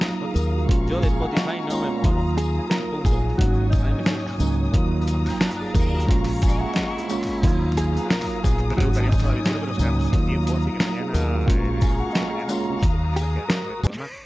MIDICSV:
0, 0, Header, 1, 6, 480
1, 0, Start_track
1, 0, Key_signature, -6, "minor"
1, 0, Tempo, 674157
1, 1450, Time_signature, 4, 2, 24, 8
1, 9874, End_track
2, 0, Start_track
2, 0, Title_t, "String section"
2, 0, Program_c, 0, 48
2, 0, Note_on_c, 0, 54, 80
2, 0, Note_on_c, 0, 77, 78
2, 0, Note_on_c, 0, 82, 75
2, 0, Note_on_c, 0, 87, 101
2, 464, Note_off_c, 0, 87, 0
2, 474, Note_off_c, 0, 54, 0
2, 475, Note_off_c, 0, 82, 0
2, 494, Note_on_c, 0, 68, 81
2, 494, Note_on_c, 0, 82, 77
2, 495, Note_on_c, 0, 85, 89
2, 1443, Note_off_c, 0, 68, 0
2, 1443, Note_off_c, 0, 85, 0
2, 1454, Note_on_c, 0, 87, 85
2, 1455, Note_on_c, 0, 54, 86
2, 2376, Note_off_c, 0, 77, 0
2, 2393, Note_off_c, 0, 82, 0
2, 2402, Note_off_c, 0, 87, 0
2, 2416, Note_on_c, 0, 73, 78
2, 2416, Note_on_c, 0, 87, 84
2, 2417, Note_on_c, 0, 80, 71
2, 3363, Note_off_c, 0, 73, 0
2, 3364, Note_off_c, 0, 80, 0
2, 3369, Note_on_c, 0, 77, 73
2, 3369, Note_on_c, 0, 82, 78
2, 4304, Note_off_c, 0, 54, 0
2, 4314, Note_off_c, 0, 87, 0
2, 4326, Note_on_c, 0, 68, 77
2, 4327, Note_on_c, 0, 85, 85
2, 5270, Note_off_c, 0, 77, 0
2, 5271, Note_off_c, 0, 82, 0
2, 5279, Note_off_c, 0, 68, 0
2, 5279, Note_off_c, 0, 85, 0
2, 5296, Note_on_c, 0, 82, 76
2, 5298, Note_on_c, 0, 54, 82
2, 5298, Note_on_c, 0, 77, 79
2, 5298, Note_on_c, 0, 87, 104
2, 6244, Note_off_c, 0, 54, 0
2, 6244, Note_off_c, 0, 77, 0
2, 6244, Note_off_c, 0, 82, 0
2, 6256, Note_on_c, 0, 73, 67
2, 6257, Note_on_c, 0, 54, 80
2, 6257, Note_on_c, 0, 80, 75
2, 7198, Note_on_c, 0, 82, 76
2, 7199, Note_on_c, 0, 77, 77
2, 7204, Note_off_c, 0, 73, 0
2, 7204, Note_off_c, 0, 80, 0
2, 8146, Note_off_c, 0, 87, 0
2, 8154, Note_off_c, 0, 82, 0
2, 8155, Note_off_c, 0, 54, 0
2, 8175, Note_on_c, 0, 82, 80
2, 8175, Note_on_c, 0, 85, 88
2, 8176, Note_on_c, 0, 68, 82
2, 9123, Note_off_c, 0, 68, 0
2, 9123, Note_off_c, 0, 85, 0
2, 9135, Note_on_c, 0, 87, 87
2, 9136, Note_on_c, 0, 66, 89
2, 9874, Note_off_c, 0, 66, 0
2, 9874, Note_off_c, 0, 77, 0
2, 9874, Note_off_c, 0, 82, 0
2, 9874, Note_off_c, 0, 87, 0
2, 9874, End_track
3, 0, Start_track
3, 0, Title_t, "Clean electric guitar"
3, 0, Program_c, 1, 27
3, 1691, Note_on_c, 1, 68, 72
3, 1907, Note_off_c, 1, 68, 0
3, 1921, Note_on_c, 1, 70, 91
3, 2141, Note_off_c, 1, 70, 0
3, 2175, Note_on_c, 1, 68, 70
3, 2389, Note_off_c, 1, 68, 0
3, 2407, Note_on_c, 1, 66, 83
3, 2624, Note_off_c, 1, 66, 0
3, 2636, Note_on_c, 1, 63, 83
3, 3009, Note_off_c, 1, 63, 0
3, 5536, Note_on_c, 1, 68, 73
3, 5750, Note_off_c, 1, 68, 0
3, 5777, Note_on_c, 1, 70, 84
3, 5990, Note_off_c, 1, 70, 0
3, 6006, Note_on_c, 1, 68, 71
3, 6224, Note_off_c, 1, 68, 0
3, 6247, Note_on_c, 1, 66, 83
3, 6465, Note_off_c, 1, 66, 0
3, 6472, Note_on_c, 1, 63, 78
3, 6847, Note_off_c, 1, 63, 0
3, 9372, Note_on_c, 1, 68, 73
3, 9587, Note_off_c, 1, 68, 0
3, 9602, Note_on_c, 1, 70, 92
3, 9822, Note_off_c, 1, 70, 0
3, 9874, End_track
4, 0, Start_track
4, 0, Title_t, "Tine electric piano"
4, 0, Program_c, 2, 4
4, 0, Control_c, 2, 64, 127
4, 0, Note_on_c, 2, 54, 83
4, 0, Note_on_c, 2, 58, 89
4, 0, Note_on_c, 2, 63, 76
4, 0, Note_on_c, 2, 65, 94
4, 154, Note_on_c, 2, 68, 67
4, 243, Note_off_c, 2, 68, 0
4, 244, Note_on_c, 2, 70, 73
4, 389, Note_off_c, 2, 70, 0
4, 389, Note_on_c, 2, 66, 71
4, 433, Note_off_c, 2, 54, 0
4, 437, Note_off_c, 2, 58, 0
4, 441, Note_off_c, 2, 63, 0
4, 471, Note_on_c, 2, 56, 89
4, 480, Note_on_c, 2, 58, 90
4, 488, Note_on_c, 2, 61, 91
4, 496, Note_off_c, 2, 65, 0
4, 496, Note_on_c, 2, 65, 103
4, 500, Control_c, 2, 64, 0
4, 622, Note_off_c, 2, 66, 0
4, 626, Control_c, 2, 64, 127
4, 738, Note_on_c, 2, 80, 67
4, 865, Note_on_c, 2, 78, 80
4, 874, Note_off_c, 2, 80, 0
4, 956, Note_off_c, 2, 78, 0
4, 959, Note_on_c, 2, 75, 78
4, 1164, Note_off_c, 2, 56, 0
4, 1169, Note_off_c, 2, 58, 0
4, 1173, Note_off_c, 2, 61, 0
4, 1177, Note_off_c, 2, 65, 0
4, 1187, Note_off_c, 2, 75, 0
4, 1209, Note_on_c, 2, 56, 98
4, 1217, Note_on_c, 2, 58, 86
4, 1222, Note_on_c, 2, 73, 71
4, 1226, Note_on_c, 2, 61, 85
4, 1234, Note_on_c, 2, 65, 108
4, 1437, Note_off_c, 2, 56, 0
4, 1440, Note_off_c, 2, 73, 0
4, 1441, Note_on_c, 2, 54, 85
4, 1442, Note_off_c, 2, 58, 0
4, 1446, Note_off_c, 2, 61, 0
4, 1449, Note_on_c, 2, 58, 76
4, 1450, Note_off_c, 2, 65, 0
4, 1457, Note_on_c, 2, 63, 80
4, 1458, Control_c, 2, 64, 0
4, 1466, Note_on_c, 2, 65, 100
4, 1600, Control_c, 2, 64, 127
4, 2357, Note_off_c, 2, 54, 0
4, 2361, Note_off_c, 2, 58, 0
4, 2365, Note_off_c, 2, 63, 0
4, 2370, Note_off_c, 2, 65, 0
4, 2397, Note_on_c, 2, 44, 84
4, 2402, Note_on_c, 2, 54, 70
4, 2408, Note_on_c, 2, 58, 74
4, 2415, Note_on_c, 2, 59, 62
4, 2419, Control_c, 2, 64, 0
4, 2422, Note_on_c, 2, 63, 94
4, 2461, Note_on_c, 2, 61, 80
4, 2471, Note_off_c, 2, 59, 0
4, 2540, Control_c, 2, 64, 127
4, 3087, Note_off_c, 2, 44, 0
4, 3090, Note_off_c, 2, 54, 0
4, 3093, Note_off_c, 2, 58, 0
4, 3099, Note_off_c, 2, 63, 0
4, 3112, Note_on_c, 2, 44, 91
4, 3118, Note_on_c, 2, 54, 87
4, 3119, Note_off_c, 2, 61, 0
4, 3125, Note_on_c, 2, 58, 87
4, 3131, Note_on_c, 2, 61, 86
4, 3138, Note_on_c, 2, 63, 95
4, 3346, Note_off_c, 2, 54, 0
4, 3349, Note_off_c, 2, 44, 0
4, 3353, Note_off_c, 2, 58, 0
4, 3354, Note_on_c, 2, 54, 86
4, 3359, Note_off_c, 2, 61, 0
4, 3362, Note_off_c, 2, 63, 0
4, 3362, Note_on_c, 2, 58, 86
4, 3371, Note_on_c, 2, 63, 75
4, 3379, Control_c, 2, 64, 0
4, 3379, Note_on_c, 2, 65, 97
4, 3499, Control_c, 2, 64, 127
4, 3615, Note_off_c, 2, 65, 0
4, 3997, Note_on_c, 2, 68, 70
4, 4084, Note_off_c, 2, 68, 0
4, 4086, Note_on_c, 2, 70, 74
4, 4229, Note_on_c, 2, 66, 69
4, 4230, Note_off_c, 2, 70, 0
4, 4274, Note_off_c, 2, 54, 0
4, 4278, Note_off_c, 2, 58, 0
4, 4282, Note_off_c, 2, 63, 0
4, 4312, Note_on_c, 2, 56, 85
4, 4320, Note_on_c, 2, 58, 90
4, 4328, Note_on_c, 2, 61, 91
4, 4336, Note_on_c, 2, 65, 101
4, 4339, Control_c, 2, 64, 0
4, 4462, Note_off_c, 2, 66, 0
4, 4482, Control_c, 2, 64, 127
4, 4577, Note_on_c, 2, 80, 69
4, 4703, Note_on_c, 2, 78, 78
4, 4713, Note_off_c, 2, 80, 0
4, 4795, Note_off_c, 2, 78, 0
4, 4797, Note_on_c, 2, 75, 78
4, 5005, Note_off_c, 2, 56, 0
4, 5009, Note_off_c, 2, 58, 0
4, 5013, Note_off_c, 2, 61, 0
4, 5017, Note_off_c, 2, 65, 0
4, 5026, Note_off_c, 2, 75, 0
4, 5048, Note_on_c, 2, 56, 94
4, 5055, Note_on_c, 2, 58, 81
4, 5060, Note_on_c, 2, 73, 71
4, 5064, Note_on_c, 2, 61, 84
4, 5073, Note_on_c, 2, 65, 105
4, 5277, Note_off_c, 2, 56, 0
4, 5279, Note_off_c, 2, 73, 0
4, 5281, Note_off_c, 2, 58, 0
4, 5281, Note_on_c, 2, 54, 88
4, 5285, Note_off_c, 2, 61, 0
4, 5289, Note_off_c, 2, 65, 0
4, 5290, Note_on_c, 2, 58, 78
4, 5298, Note_on_c, 2, 63, 80
4, 5300, Control_c, 2, 64, 0
4, 5307, Note_on_c, 2, 65, 99
4, 5405, Control_c, 2, 64, 127
4, 6197, Note_off_c, 2, 54, 0
4, 6201, Note_off_c, 2, 58, 0
4, 6206, Note_off_c, 2, 63, 0
4, 6210, Note_off_c, 2, 65, 0
4, 6237, Note_on_c, 2, 44, 89
4, 6242, Note_on_c, 2, 54, 70
4, 6248, Note_on_c, 2, 58, 72
4, 6256, Note_on_c, 2, 59, 61
4, 6258, Control_c, 2, 64, 0
4, 6262, Note_on_c, 2, 63, 93
4, 6302, Note_on_c, 2, 61, 75
4, 6311, Note_off_c, 2, 59, 0
4, 6368, Control_c, 2, 64, 127
4, 6927, Note_off_c, 2, 44, 0
4, 6930, Note_off_c, 2, 54, 0
4, 6933, Note_off_c, 2, 58, 0
4, 6940, Note_off_c, 2, 63, 0
4, 6951, Note_on_c, 2, 44, 92
4, 6958, Note_on_c, 2, 54, 90
4, 6960, Note_off_c, 2, 61, 0
4, 6964, Note_on_c, 2, 58, 88
4, 6970, Note_on_c, 2, 61, 86
4, 6976, Note_on_c, 2, 63, 98
4, 7187, Note_off_c, 2, 54, 0
4, 7188, Note_off_c, 2, 44, 0
4, 7195, Note_off_c, 2, 58, 0
4, 7195, Note_on_c, 2, 54, 84
4, 7198, Note_off_c, 2, 61, 0
4, 7201, Note_off_c, 2, 63, 0
4, 7204, Note_on_c, 2, 58, 90
4, 7213, Note_on_c, 2, 63, 74
4, 7220, Note_on_c, 2, 65, 96
4, 7221, Control_c, 2, 64, 0
4, 7359, Control_c, 2, 64, 127
4, 7455, Note_off_c, 2, 65, 0
4, 7835, Note_on_c, 2, 68, 68
4, 7923, Note_off_c, 2, 68, 0
4, 7926, Note_on_c, 2, 70, 77
4, 8070, Note_off_c, 2, 70, 0
4, 8071, Note_on_c, 2, 66, 70
4, 8114, Note_off_c, 2, 54, 0
4, 8119, Note_off_c, 2, 58, 0
4, 8123, Note_off_c, 2, 63, 0
4, 8151, Note_on_c, 2, 56, 90
4, 8160, Note_on_c, 2, 58, 91
4, 8169, Note_on_c, 2, 61, 90
4, 8176, Note_on_c, 2, 65, 100
4, 8178, Control_c, 2, 64, 0
4, 8292, Control_c, 2, 64, 127
4, 8303, Note_off_c, 2, 66, 0
4, 8417, Note_on_c, 2, 80, 67
4, 8542, Note_on_c, 2, 78, 80
4, 8553, Note_off_c, 2, 80, 0
4, 8634, Note_off_c, 2, 78, 0
4, 8636, Note_on_c, 2, 75, 79
4, 8844, Note_off_c, 2, 56, 0
4, 8849, Note_off_c, 2, 58, 0
4, 8853, Note_off_c, 2, 61, 0
4, 8857, Note_off_c, 2, 65, 0
4, 8866, Note_off_c, 2, 75, 0
4, 8887, Note_on_c, 2, 56, 101
4, 8894, Note_on_c, 2, 58, 85
4, 8898, Note_on_c, 2, 73, 72
4, 8903, Note_on_c, 2, 61, 85
4, 8911, Note_on_c, 2, 65, 104
4, 9116, Note_off_c, 2, 56, 0
4, 9118, Note_off_c, 2, 73, 0
4, 9120, Note_off_c, 2, 58, 0
4, 9124, Note_off_c, 2, 61, 0
4, 9129, Note_off_c, 2, 65, 0
4, 9140, Control_c, 2, 64, 0
4, 9275, Control_c, 2, 64, 127
4, 9874, End_track
5, 0, Start_track
5, 0, Title_t, "Fingered electric bass"
5, 0, Program_c, 3, 33
5, 252, Note_on_c, 3, 39, 89
5, 492, Note_off_c, 3, 39, 0
5, 492, Note_on_c, 3, 34, 107
5, 876, Note_off_c, 3, 34, 0
5, 1453, Note_on_c, 3, 39, 103
5, 1837, Note_off_c, 3, 39, 0
5, 2171, Note_on_c, 3, 34, 98
5, 2363, Note_off_c, 3, 34, 0
5, 2413, Note_on_c, 3, 32, 105
5, 2797, Note_off_c, 3, 32, 0
5, 3132, Note_on_c, 3, 37, 83
5, 3324, Note_off_c, 3, 37, 0
5, 3374, Note_on_c, 3, 39, 111
5, 3757, Note_off_c, 3, 39, 0
5, 4092, Note_on_c, 3, 39, 90
5, 4334, Note_off_c, 3, 39, 0
5, 4334, Note_on_c, 3, 34, 109
5, 4718, Note_off_c, 3, 34, 0
5, 5293, Note_on_c, 3, 39, 103
5, 5677, Note_off_c, 3, 39, 0
5, 6012, Note_on_c, 3, 34, 98
5, 6204, Note_off_c, 3, 34, 0
5, 6254, Note_on_c, 3, 32, 104
5, 6637, Note_off_c, 3, 32, 0
5, 6973, Note_on_c, 3, 37, 88
5, 7164, Note_off_c, 3, 37, 0
5, 7214, Note_on_c, 3, 39, 110
5, 7597, Note_off_c, 3, 39, 0
5, 7933, Note_on_c, 3, 39, 94
5, 8173, Note_off_c, 3, 39, 0
5, 8173, Note_on_c, 3, 34, 109
5, 8557, Note_off_c, 3, 34, 0
5, 9134, Note_on_c, 3, 39, 109
5, 9517, Note_off_c, 3, 39, 0
5, 9852, Note_on_c, 3, 34, 99
5, 9874, Note_off_c, 3, 34, 0
5, 9874, End_track
6, 0, Start_track
6, 0, Title_t, "Drums"
6, 8, Note_on_c, 9, 38, 124
6, 11, Note_on_c, 9, 42, 79
6, 80, Note_off_c, 9, 38, 0
6, 82, Note_off_c, 9, 42, 0
6, 255, Note_on_c, 9, 54, 71
6, 255, Note_on_c, 9, 82, 58
6, 326, Note_off_c, 9, 54, 0
6, 327, Note_off_c, 9, 82, 0
6, 491, Note_on_c, 9, 36, 97
6, 505, Note_on_c, 9, 42, 91
6, 563, Note_off_c, 9, 36, 0
6, 576, Note_off_c, 9, 42, 0
6, 729, Note_on_c, 9, 82, 54
6, 735, Note_on_c, 9, 36, 98
6, 736, Note_on_c, 9, 54, 54
6, 800, Note_off_c, 9, 82, 0
6, 806, Note_off_c, 9, 36, 0
6, 807, Note_off_c, 9, 54, 0
6, 972, Note_on_c, 9, 42, 79
6, 973, Note_on_c, 9, 38, 124
6, 1043, Note_off_c, 9, 42, 0
6, 1044, Note_off_c, 9, 38, 0
6, 1210, Note_on_c, 9, 82, 53
6, 1213, Note_on_c, 9, 54, 81
6, 1281, Note_off_c, 9, 82, 0
6, 1284, Note_off_c, 9, 54, 0
6, 1452, Note_on_c, 9, 36, 113
6, 1454, Note_on_c, 9, 42, 97
6, 1523, Note_off_c, 9, 36, 0
6, 1525, Note_off_c, 9, 42, 0
6, 1693, Note_on_c, 9, 42, 62
6, 1693, Note_on_c, 9, 54, 50
6, 1693, Note_on_c, 9, 82, 63
6, 1764, Note_off_c, 9, 42, 0
6, 1764, Note_off_c, 9, 54, 0
6, 1764, Note_off_c, 9, 82, 0
6, 1929, Note_on_c, 9, 38, 119
6, 1932, Note_on_c, 9, 42, 83
6, 2000, Note_off_c, 9, 38, 0
6, 2003, Note_off_c, 9, 42, 0
6, 2170, Note_on_c, 9, 36, 94
6, 2175, Note_on_c, 9, 54, 71
6, 2175, Note_on_c, 9, 82, 56
6, 2242, Note_off_c, 9, 36, 0
6, 2246, Note_off_c, 9, 54, 0
6, 2247, Note_off_c, 9, 82, 0
6, 2412, Note_on_c, 9, 36, 95
6, 2426, Note_on_c, 9, 42, 91
6, 2483, Note_off_c, 9, 36, 0
6, 2498, Note_off_c, 9, 42, 0
6, 2649, Note_on_c, 9, 82, 53
6, 2654, Note_on_c, 9, 54, 54
6, 2656, Note_on_c, 9, 36, 98
6, 2721, Note_off_c, 9, 82, 0
6, 2725, Note_off_c, 9, 54, 0
6, 2727, Note_off_c, 9, 36, 0
6, 2892, Note_on_c, 9, 38, 122
6, 2892, Note_on_c, 9, 42, 83
6, 2963, Note_off_c, 9, 42, 0
6, 2964, Note_off_c, 9, 38, 0
6, 3130, Note_on_c, 9, 82, 53
6, 3132, Note_on_c, 9, 54, 81
6, 3201, Note_off_c, 9, 82, 0
6, 3203, Note_off_c, 9, 54, 0
6, 3373, Note_on_c, 9, 36, 111
6, 3375, Note_on_c, 9, 42, 99
6, 3444, Note_off_c, 9, 36, 0
6, 3446, Note_off_c, 9, 42, 0
6, 3611, Note_on_c, 9, 54, 51
6, 3614, Note_on_c, 9, 42, 64
6, 3614, Note_on_c, 9, 82, 61
6, 3682, Note_off_c, 9, 54, 0
6, 3685, Note_off_c, 9, 42, 0
6, 3685, Note_off_c, 9, 82, 0
6, 3765, Note_on_c, 9, 38, 36
6, 3836, Note_off_c, 9, 38, 0
6, 3850, Note_on_c, 9, 38, 118
6, 3853, Note_on_c, 9, 42, 84
6, 3922, Note_off_c, 9, 38, 0
6, 3924, Note_off_c, 9, 42, 0
6, 4091, Note_on_c, 9, 36, 98
6, 4093, Note_on_c, 9, 54, 70
6, 4098, Note_on_c, 9, 82, 57
6, 4162, Note_off_c, 9, 36, 0
6, 4164, Note_off_c, 9, 54, 0
6, 4169, Note_off_c, 9, 82, 0
6, 4333, Note_on_c, 9, 36, 91
6, 4348, Note_on_c, 9, 42, 88
6, 4404, Note_off_c, 9, 36, 0
6, 4419, Note_off_c, 9, 42, 0
6, 4570, Note_on_c, 9, 42, 55
6, 4570, Note_on_c, 9, 82, 53
6, 4574, Note_on_c, 9, 54, 54
6, 4576, Note_on_c, 9, 36, 99
6, 4641, Note_off_c, 9, 42, 0
6, 4641, Note_off_c, 9, 82, 0
6, 4645, Note_off_c, 9, 54, 0
6, 4647, Note_off_c, 9, 36, 0
6, 4812, Note_on_c, 9, 42, 80
6, 4813, Note_on_c, 9, 38, 125
6, 4883, Note_off_c, 9, 42, 0
6, 4884, Note_off_c, 9, 38, 0
6, 5050, Note_on_c, 9, 82, 52
6, 5051, Note_on_c, 9, 54, 79
6, 5121, Note_off_c, 9, 82, 0
6, 5123, Note_off_c, 9, 54, 0
6, 5292, Note_on_c, 9, 36, 115
6, 5294, Note_on_c, 9, 42, 95
6, 5363, Note_off_c, 9, 36, 0
6, 5365, Note_off_c, 9, 42, 0
6, 5531, Note_on_c, 9, 54, 49
6, 5535, Note_on_c, 9, 42, 62
6, 5535, Note_on_c, 9, 82, 61
6, 5602, Note_off_c, 9, 54, 0
6, 5606, Note_off_c, 9, 42, 0
6, 5606, Note_off_c, 9, 82, 0
6, 5770, Note_on_c, 9, 38, 125
6, 5773, Note_on_c, 9, 42, 82
6, 5842, Note_off_c, 9, 38, 0
6, 5844, Note_off_c, 9, 42, 0
6, 6011, Note_on_c, 9, 36, 95
6, 6013, Note_on_c, 9, 54, 73
6, 6018, Note_on_c, 9, 82, 59
6, 6082, Note_off_c, 9, 36, 0
6, 6084, Note_off_c, 9, 54, 0
6, 6089, Note_off_c, 9, 82, 0
6, 6253, Note_on_c, 9, 36, 98
6, 6268, Note_on_c, 9, 42, 88
6, 6324, Note_off_c, 9, 36, 0
6, 6339, Note_off_c, 9, 42, 0
6, 6491, Note_on_c, 9, 82, 56
6, 6496, Note_on_c, 9, 36, 100
6, 6496, Note_on_c, 9, 54, 54
6, 6562, Note_off_c, 9, 82, 0
6, 6567, Note_off_c, 9, 36, 0
6, 6567, Note_off_c, 9, 54, 0
6, 6733, Note_on_c, 9, 42, 81
6, 6734, Note_on_c, 9, 38, 126
6, 6804, Note_off_c, 9, 42, 0
6, 6805, Note_off_c, 9, 38, 0
6, 6971, Note_on_c, 9, 82, 51
6, 6972, Note_on_c, 9, 54, 80
6, 7042, Note_off_c, 9, 82, 0
6, 7043, Note_off_c, 9, 54, 0
6, 7213, Note_on_c, 9, 36, 112
6, 7215, Note_on_c, 9, 42, 99
6, 7284, Note_off_c, 9, 36, 0
6, 7286, Note_off_c, 9, 42, 0
6, 7452, Note_on_c, 9, 54, 50
6, 7455, Note_on_c, 9, 42, 63
6, 7455, Note_on_c, 9, 82, 65
6, 7523, Note_off_c, 9, 54, 0
6, 7526, Note_off_c, 9, 42, 0
6, 7526, Note_off_c, 9, 82, 0
6, 7690, Note_on_c, 9, 38, 122
6, 7692, Note_on_c, 9, 42, 83
6, 7761, Note_off_c, 9, 38, 0
6, 7764, Note_off_c, 9, 42, 0
6, 7934, Note_on_c, 9, 54, 73
6, 7937, Note_on_c, 9, 82, 60
6, 8005, Note_off_c, 9, 54, 0
6, 8008, Note_off_c, 9, 82, 0
6, 8172, Note_on_c, 9, 36, 94
6, 8186, Note_on_c, 9, 42, 88
6, 8244, Note_off_c, 9, 36, 0
6, 8257, Note_off_c, 9, 42, 0
6, 8410, Note_on_c, 9, 82, 55
6, 8414, Note_on_c, 9, 54, 57
6, 8416, Note_on_c, 9, 36, 100
6, 8481, Note_off_c, 9, 82, 0
6, 8485, Note_off_c, 9, 54, 0
6, 8487, Note_off_c, 9, 36, 0
6, 8652, Note_on_c, 9, 42, 80
6, 8653, Note_on_c, 9, 38, 123
6, 8724, Note_off_c, 9, 38, 0
6, 8724, Note_off_c, 9, 42, 0
6, 8890, Note_on_c, 9, 82, 52
6, 8892, Note_on_c, 9, 54, 82
6, 8961, Note_off_c, 9, 82, 0
6, 8963, Note_off_c, 9, 54, 0
6, 9132, Note_on_c, 9, 36, 114
6, 9135, Note_on_c, 9, 42, 100
6, 9204, Note_off_c, 9, 36, 0
6, 9206, Note_off_c, 9, 42, 0
6, 9372, Note_on_c, 9, 54, 51
6, 9374, Note_on_c, 9, 42, 60
6, 9374, Note_on_c, 9, 82, 63
6, 9444, Note_off_c, 9, 54, 0
6, 9446, Note_off_c, 9, 42, 0
6, 9446, Note_off_c, 9, 82, 0
6, 9610, Note_on_c, 9, 38, 123
6, 9612, Note_on_c, 9, 42, 86
6, 9681, Note_off_c, 9, 38, 0
6, 9683, Note_off_c, 9, 42, 0
6, 9851, Note_on_c, 9, 36, 94
6, 9874, Note_off_c, 9, 36, 0
6, 9874, End_track
0, 0, End_of_file